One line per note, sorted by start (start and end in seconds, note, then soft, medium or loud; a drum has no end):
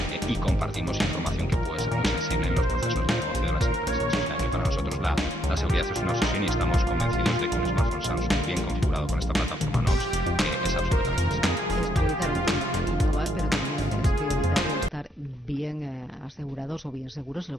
0.00 5.66 D#3 medium
0.00 1.48 G#3 medium
0.00 1.48 D#4 medium
0.00 1.48 G4 medium
0.09 closed hi-hat soft
0.22 0.33 F1 medium
0.22 snare soft
0.22 closed hi-hat medium
0.35 0.46 F1 medium
0.35 closed hi-hat soft
0.48 0.59 G#1 loud
0.48 kick loud
0.48 closed hi-hat medium
0.61 0.72 G#1 medium
0.61 closed hi-hat soft
0.74 0.85 G#1 medium
0.74 closed hi-hat medium
0.87 0.98 G#1 medium
0.87 closed hi-hat soft
1.00 1.11 F1 loud
1.00 snare loud
1.00 closed hi-hat medium
1.13 closed hi-hat soft
1.26 1.37 F1 medium
1.26 closed hi-hat medium
1.39 1.50 F1 medium
1.39 closed hi-hat soft
1.52 1.63 A#1 loud
1.52 5.66 A#3 medium
1.52 5.66 C#4 medium
1.52 9.83 F4 medium
1.52 2.60 A#4 loud
1.52 kick loud
1.52 closed hi-hat medium
1.65 closed hi-hat soft
1.78 1.89 A#1 medium
1.78 closed hi-hat medium
1.91 2.02 A#2 medium
1.91 closed hi-hat soft
2.04 2.15 A#1 loud
2.04 snare loud
2.04 closed hi-hat medium
2.18 closed hi-hat soft
2.30 2.41 A#1 medium
2.30 closed hi-hat medium
2.43 2.54 A#1 medium
2.43 closed hi-hat soft
2.56 2.67 A#1 loud
2.56 3.08 C5 loud
2.56 kick loud
2.56 closed hi-hat medium
2.69 2.80 A#1 medium
2.69 closed hi-hat soft
2.82 2.93 A#2 medium
2.82 closed hi-hat medium
2.95 3.06 A#1 medium
2.95 closed hi-hat soft
3.09 3.20 A#2 loud
3.09 3.63 C5 loud
3.09 snare loud
3.09 closed hi-hat medium
3.22 closed hi-hat soft
3.34 3.46 A#1 medium
3.34 closed hi-hat medium
3.47 3.59 A#1 medium
3.47 closed hi-hat soft
3.61 3.72 A#2 loud
3.61 3.88 A#4 loud
3.61 kick loud
3.61 closed hi-hat medium
3.74 closed hi-hat soft
3.87 3.98 A#1 medium
3.87 4.87 C#5 loud
3.87 closed hi-hat medium
4.00 4.11 A#1 medium
4.00 closed hi-hat soft
4.13 4.24 A#1 loud
4.13 snare loud
4.13 closed hi-hat medium
4.26 closed hi-hat soft
4.39 4.50 A#1 medium
4.39 snare soft
4.39 closed hi-hat medium
4.52 4.63 A#1 medium
4.52 closed hi-hat soft
4.65 4.76 C#2 loud
4.65 kick loud
4.65 closed hi-hat medium
4.78 4.89 C#2 medium
4.78 closed hi-hat soft
4.91 5.02 C#2 medium
4.91 closed hi-hat medium
5.04 5.15 C#2 medium
5.04 closed hi-hat soft
5.17 5.28 C#2 loud
5.17 snare loud
5.17 closed hi-hat medium
5.31 closed hi-hat soft
5.44 5.54 C#2 medium
5.44 closed hi-hat medium
5.57 5.68 C#2 medium
5.57 closed hi-hat soft
5.70 5.81 A#1 loud
5.70 9.83 D3 medium
5.70 9.83 G3 medium
5.70 9.83 A#3 medium
5.70 5.96 G4 loud
5.70 kick loud
5.70 closed hi-hat medium
5.83 closed hi-hat soft
5.95 6.07 A#1 medium
5.95 6.22 F4 loud
5.95 closed hi-hat medium
6.09 6.20 A#2 medium
6.09 closed hi-hat soft
6.22 6.33 A#1 loud
6.22 6.33 D#4 medium
6.22 snare loud
6.22 closed hi-hat medium
6.35 closed hi-hat soft
6.48 6.59 A#1 medium
6.48 9.31 F4 loud
6.48 closed hi-hat medium
6.61 6.72 A#1 medium
6.61 closed hi-hat soft
6.74 6.85 A#1 loud
6.74 kick loud
6.74 closed hi-hat medium
6.87 6.98 A#1 medium
6.87 closed hi-hat soft
7.00 7.11 A#2 medium
7.00 closed hi-hat medium
7.13 7.24 A#1 medium
7.13 closed hi-hat soft
7.26 7.37 A#2 loud
7.26 snare loud
7.26 closed hi-hat medium
7.39 closed hi-hat soft
7.52 7.63 A#1 medium
7.52 closed hi-hat medium
7.65 7.76 A#1 medium
7.65 closed hi-hat soft
7.78 7.89 A#2 loud
7.78 kick loud
7.78 closed hi-hat medium
7.91 closed hi-hat soft
8.04 8.15 A#1 medium
8.04 closed hi-hat medium
8.17 8.28 A#1 medium
8.17 closed hi-hat soft
8.30 8.41 A#1 loud
8.30 snare loud
8.30 closed hi-hat medium
8.44 closed hi-hat soft
8.56 8.67 A#1 medium
8.56 snare soft
8.56 closed hi-hat medium
8.70 8.81 A#1 medium
8.70 closed hi-hat soft
8.83 8.94 D2 loud
8.83 kick loud
8.83 closed hi-hat medium
8.96 9.07 D2 medium
8.96 closed hi-hat soft
9.09 9.20 A#1 medium
9.09 closed hi-hat medium
9.22 9.33 A#1 medium
9.22 closed hi-hat soft
9.35 9.46 A#1 loud
9.35 snare loud
9.35 closed hi-hat medium
9.48 closed hi-hat soft
9.61 9.72 A#1 medium
9.61 closed hi-hat medium
9.61 high tom medium
9.74 9.85 A#1 medium
9.74 closed hi-hat soft
9.74 mid tom medium
9.87 9.98 F1 loud
9.87 14.00 C3 medium
9.87 14.00 F3 medium
9.87 14.88 G#3 medium
9.87 14.88 F4 medium
9.87 10.36 G4 loud
9.87 kick loud
9.87 closed hi-hat medium
9.87 crash loud
10.00 closed hi-hat soft
10.13 10.24 F1 medium
10.13 closed hi-hat loud
10.26 10.37 F2 medium
10.26 closed hi-hat soft
10.39 10.50 F1 loud
10.39 10.93 C5 loud
10.39 snare loud
10.39 clap loud
10.39 closed hi-hat medium
10.52 closed hi-hat soft
10.65 10.76 F1 loud
10.65 closed hi-hat loud
10.78 10.89 F1 medium
10.78 closed hi-hat soft
10.91 11.02 F1 loud
10.91 11.45 A#4 loud
10.91 kick loud
10.91 closed hi-hat medium
11.05 11.15 F1 medium
11.05 closed hi-hat soft
11.18 11.28 F2 medium
11.18 closed hi-hat loud
11.31 11.41 F1 medium
11.31 closed hi-hat soft
11.44 11.54 F2 loud
11.44 11.92 G#4 loud
11.44 snare loud
11.44 clap loud
11.44 closed hi-hat medium
11.57 closed hi-hat soft
11.70 11.80 F1 loud
11.70 open hi-hat medium
11.83 11.94 F1 medium
11.83 closed hi-hat soft
11.96 12.07 F2 loud
11.96 12.23 G4 loud
11.96 kick loud
11.96 closed hi-hat medium
12.09 closed hi-hat soft
12.22 12.33 F1 medium
12.22 13.22 F4 loud
12.22 closed hi-hat loud
12.35 12.46 F1 medium
12.35 closed hi-hat soft
12.48 12.59 F1 loud
12.48 snare loud
12.48 clap loud
12.48 closed hi-hat medium
12.61 closed hi-hat soft
12.74 12.85 F1 medium
12.74 snare soft
12.74 closed hi-hat loud
12.87 12.98 F1 medium
12.87 closed hi-hat soft
13.00 13.11 G#1 loud
13.00 kick loud
13.00 closed hi-hat medium
13.13 13.24 G#1 medium
13.13 closed hi-hat soft
13.26 13.37 G#1 loud
13.26 closed hi-hat loud
13.39 13.50 G#1 medium
13.39 closed hi-hat soft
13.52 13.63 G#1 loud
13.52 snare loud
13.52 clap loud
13.52 closed hi-hat medium
13.65 closed hi-hat soft
13.78 13.89 G#1 medium
13.78 open hi-hat medium
13.91 14.02 G#1 medium
13.91 closed hi-hat soft
14.04 14.15 F1 loud
14.04 14.88 C#3 medium
14.04 14.88 A#3 medium
14.04 14.58 G#4 loud
14.04 kick loud
14.04 closed hi-hat medium
14.18 closed hi-hat soft
14.30 14.41 F1 loud
14.30 closed hi-hat medium
14.43 14.54 F2 medium
14.43 closed hi-hat soft
14.56 14.67 F1 loud
14.56 14.88 C5 loud
14.56 snare loud
14.56 clap medium
14.56 closed hi-hat medium
14.70 closed hi-hat soft
14.83 14.88 F1 medium
14.83 closed hi-hat loud